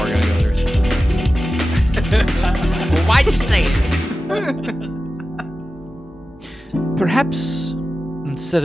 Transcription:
0.00 0.74 E3 medium
0.00 4.02 F#3 medium
0.00 0.74 G3 medium
0.00 0.74 B3 medium
0.00 0.75 D4 medium
0.00 1.09 F#4 loud
0.00 0.56 B4 medium
0.06 snare soft
0.06 closed hi-hat medium
0.15 0.39 E2 medium
0.15 snare medium
0.15 shaker medium
0.23 snare loud
0.23 closed hi-hat medium
0.23 shaker soft
0.32 cross-stick soft
0.32 snare medium
0.32 closed hi-hat soft
0.40 0.56 D1 loud
0.40 kick medium
0.40 closed hi-hat medium
0.49 closed hi-hat soft
0.57 0.65 E1 medium
0.57 1.05 B4 medium
0.57 closed hi-hat medium
0.57 shaker soft
0.66 snare medium
0.66 shaker soft
0.74 1.06 E3 medium
0.74 1.06 G3 medium
0.74 1.07 B3 medium
0.74 1.07 D4 medium
0.74 1.07 G4 medium
0.74 kick medium
0.74 closed hi-hat medium
0.83 1.07 E1 medium
0.83 snare soft
0.91 snare loud
0.91 closed hi-hat medium
0.91 shaker medium
1.00 kick medium
1.00 cross-stick soft
1.00 closed hi-hat medium
1.08 1.17 E1 loud
1.08 1.23 E3 medium
1.08 1.23 G3 medium
1.08 1.24 B3 medium
1.08 1.24 D4 medium
1.08 1.24 F#4 medium
1.08 snare soft
1.08 closed hi-hat medium
1.08 shaker soft
1.18 snare soft
1.18 closed hi-hat medium
1.24 1.34 E1 loud
1.24 2.08 E3 medium
1.24 2.09 G3 medium
1.24 2.09 B3 medium
1.24 2.10 D4 medium
1.24 2.10 F#4 medium
1.24 kick loud
1.24 closed hi-hat medium
1.24 shaker soft
1.35 snare medium
1.42 snare soft
1.42 closed hi-hat medium
1.52 1.76 E2 medium
1.52 snare soft
1.52 shaker medium
1.60 snare loud
1.60 closed hi-hat medium
1.60 shaker soft
1.69 cross-stick soft
1.69 snare soft
1.69 closed hi-hat soft
1.76 1.93 D1 loud
1.76 kick medium
1.76 snare soft
1.76 closed hi-hat medium
1.86 closed hi-hat soft
1.94 2.02 E1 medium
1.94 closed hi-hat medium
1.94 shaker medium
2.03 snare soft
2.03 shaker soft
2.10 2.60 E3 medium
2.10 2.61 G3 medium
2.10 2.61 B3 medium
2.10 2.61 D4 medium
2.10 2.62 F#4 medium
2.10 kick medium
2.10 closed hi-hat medium
2.20 2.44 E1 medium
2.20 cross-stick soft
2.28 snare loud
2.28 closed hi-hat medium
2.28 shaker soft
2.46 2.54 E1 loud
2.46 closed hi-hat medium
2.46 shaker soft
2.55 cross-stick soft
2.55 snare medium
2.61 2.71 E1 loud
2.61 3.46 E3 medium
2.61 3.46 G3 medium
2.61 3.47 B3 medium
2.61 3.47 D4 medium
2.61 3.47 F#4 loud
2.61 closed hi-hat medium
2.61 shaker soft
2.72 snare medium
2.72 shaker soft
2.80 snare loud
2.80 closed hi-hat medium
2.89 3.13 E2 medium
2.89 shaker medium
2.97 snare loud
2.97 closed hi-hat medium
2.97 shaker soft
3.06 cross-stick soft
3.06 snare loud
3.06 closed hi-hat soft
3.06 closed hi-hat medium
3.14 3.30 D1 loud
3.14 kick loud
3.14 closed hi-hat medium
3.23 snare soft
3.23 closed hi-hat soft
3.23 closed hi-hat medium
3.23 shaker soft
3.31 3.40 E1 medium
3.31 snare soft
3.31 closed hi-hat medium
3.31 shaker soft
3.40 cross-stick medium
3.40 snare loud
3.40 closed hi-hat medium
3.40 shaker soft
3.48 3.72 E3 medium
3.48 3.72 G3 medium
3.48 3.73 B3 medium
3.48 3.73 D4 medium
3.48 3.73 F#4 medium
3.48 kick medium
3.48 snare medium
3.48 closed hi-hat medium
3.53 snare medium
3.53 closed hi-hat medium
3.58 3.84 E1 medium
3.58 snare medium
3.58 closed hi-hat medium
3.61 snare medium
3.61 closed hi-hat medium
3.66 snare medium
3.66 snare loud
3.66 closed hi-hat loud
3.66 closed hi-hat medium
3.66 shaker medium
3.74 3.97 E3 medium
3.74 3.98 G3 medium
3.74 3.98 B3 medium
3.74 3.98 D4 medium
3.74 3.98 G4 medium
3.74 kick medium
3.74 snare medium
3.83 3.98 E2 medium
3.83 snare loud
3.83 closed hi-hat medium
3.83 shaker soft
3.92 snare medium
3.92 snare soft
3.99 6.71 E3 medium
3.99 6.72 A3 medium
3.99 6.72 C4 medium
3.99 6.73 D4 medium
3.99 6.73 F#4 medium
6.73 8.51 E3 medium
6.73 8.51 A3 medium
6.73 8.51 C4 medium
6.73 8.51 D4 medium
6.73 8.51 F#4 medium

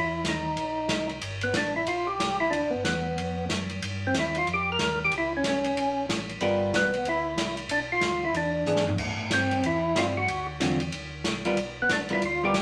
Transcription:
0.00 0.24 E2 medium
0.00 0.27 E4 loud
0.24 0.56 D#2 medium
0.24 snare medium
0.24 hi-hat pedal medium
0.24 ride medium
0.29 1.07 D#4 medium
0.56 0.88 A#1 medium
0.56 ride soft
0.89 1.21 C2 medium
0.89 snare medium
0.89 hi-hat pedal soft
0.89 ride medium
1.09 ride soft
1.21 1.53 G1 medium
1.21 ride medium
1.41 1.56 B3 medium
1.41 ride soft
1.54 1.86 A1 medium
1.54 1.74 D4 medium
1.54 snare medium
1.54 hi-hat pedal medium
1.54 ride medium
1.76 1.88 E4 medium
1.86 2.18 A#1 medium
1.86 2.08 F4 medium
1.86 ride soft
2.07 2.37 G4 medium
2.20 2.51 C2 medium
2.20 snare medium
2.20 hi-hat pedal soft
2.20 ride medium
2.40 2.53 E4 medium
2.50 2.62 D2 medium
2.50 2.71 D4 medium
2.50 ride medium
2.63 2.74 B1 soft
2.70 2.84 B3 medium
2.75 2.84 G1 medium
2.85 3.16 E2 medium
2.85 3.45 B3 medium
2.85 snare medium
2.85 hi-hat pedal medium
2.85 ride medium
3.17 3.48 F2 medium
3.17 ride soft
3.49 3.81 F#2 medium
3.49 snare medium
3.49 hi-hat pedal soft
3.49 ride medium
3.69 ride soft
3.82 4.13 G2 medium
3.82 ride medium
4.07 4.16 C4 medium
4.14 4.45 D#2 medium
4.14 snare medium
4.14 hi-hat pedal medium
4.14 ride medium
4.19 4.37 E4 medium
4.35 4.48 F4 medium
4.35 ride soft
4.47 4.78 F2 medium
4.47 ride soft
4.54 4.70 G4 medium
4.72 4.99 A#4 medium
4.79 5.10 D#2 medium
4.79 snare medium
4.79 hi-hat pedal medium
4.79 ride medium
5.05 5.14 G4 medium
5.12 5.43 C#2 medium
5.12 ride medium
5.18 5.33 E4 medium
5.37 5.46 C#4 medium
5.44 5.75 C2 medium
5.44 6.06 C#4 medium
5.44 snare medium
5.44 hi-hat pedal soft
5.44 ride medium
5.64 ride soft
5.75 6.07 A#1 medium
5.75 ride medium
6.08 6.39 A1 medium
6.08 snare medium
6.08 hi-hat pedal medium
6.08 ride medium
6.29 ride soft
6.40 6.72 G1 medium
6.40 6.89 G3 medium
6.40 6.89 B3 medium
6.40 6.89 F4 medium
6.40 6.89 A#4 medium
6.40 ride medium
6.72 7.04 B1 medium
6.72 7.07 B3 medium
6.72 snare medium
6.72 hi-hat pedal soft
6.72 ride medium
6.93 ride soft
7.04 7.36 D2 medium
7.04 ride medium
7.09 7.55 E4 medium
7.36 7.68 C2 medium
7.36 snare medium
7.36 hi-hat pedal medium
7.36 ride medium
7.57 ride soft
7.69 8.01 B1 medium
7.69 7.80 D4 medium
7.69 ride medium
7.92 8.24 F4 medium
8.01 8.33 D2 medium
8.01 snare medium
8.01 hi-hat pedal soft
8.01 ride medium
8.25 8.35 E4 medium
8.33 8.65 E2 medium
8.33 8.84 D4 medium
8.33 ride medium
8.66 8.97 G#2 medium
8.66 8.84 E3 soft
8.66 8.85 B3 soft
8.66 8.85 D4 soft
8.66 8.85 G#4 soft
8.66 hi-hat pedal medium
8.76 snare medium
8.87 floor tom medium
8.98 9.30 A2 medium
8.98 kick medium
8.98 crash medium
9.30 9.62 G2 medium
9.30 9.66 C4 medium
9.30 snare medium
9.30 hi-hat pedal medium
9.30 ride medium
9.51 ride soft
9.63 9.95 E2 medium
9.63 9.98 E4 medium
9.63 ride soft
9.95 10.27 G2 medium
9.95 10.13 G3 soft
9.95 10.14 C4 soft
9.95 10.14 E4 soft
9.95 10.06 F4 medium
9.95 snare medium
9.95 hi-hat pedal medium
9.95 ride medium
10.17 10.47 F#4 medium
10.28 10.59 D2 medium
10.28 ride medium
10.60 10.92 E2 medium
10.60 10.78 D3 medium
10.60 10.79 F#3 medium
10.60 10.78 C4 medium
10.60 10.79 F4 medium
10.60 snare medium
10.60 hi-hat pedal soft
10.60 ride medium
10.80 ride soft
10.92 11.24 D2 medium
10.92 ride medium
11.24 11.56 C2 medium
11.24 snare medium
11.24 hi-hat pedal soft
11.24 ride medium
11.45 11.56 G3 medium
11.45 11.57 B3 medium
11.45 11.56 F4 medium
11.45 11.57 A#4 medium
11.45 ride soft
11.57 11.89 B1 medium
11.57 ride medium
11.82 11.91 B3 medium
11.89 12.21 A#1 medium
11.89 12.01 D4 medium
11.89 snare medium
11.89 hi-hat pedal medium
11.89 ride medium
12.09 12.21 G3 medium
12.09 12.21 B3 medium
12.09 12.22 F4 medium
12.09 12.22 A#4 medium
12.09 ride soft
12.13 12.23 E4 medium
12.22 12.54 D2 medium
12.22 12.44 F4 medium
12.22 ride soft
12.43 12.54 G3 medium
12.43 12.54 B3 medium
12.43 12.55 F4 medium
12.43 12.61 G4 loud
12.43 12.55 A#4 medium
12.54 12.61 C2 medium
12.54 snare medium
12.54 hi-hat pedal medium
12.54 ride medium

